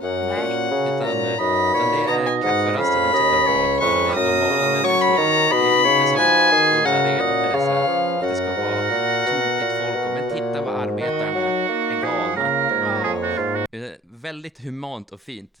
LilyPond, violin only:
\new Staff \with { instrumentName = "Violin" } { \time 4/4 \key fis \major \tempo 4 = 88 fis''4. ais''8 b''4 ais''16 gis''16 fis''8 | b''4. cis'''8 dis'''4 cis'''16 b''16 ais''8 | b''4 gis''4 fis''4 eis''4 | fis''2.~ fis''8 r8 |
\key ees \minor ees''8 ges''4. f''8 des''4. | }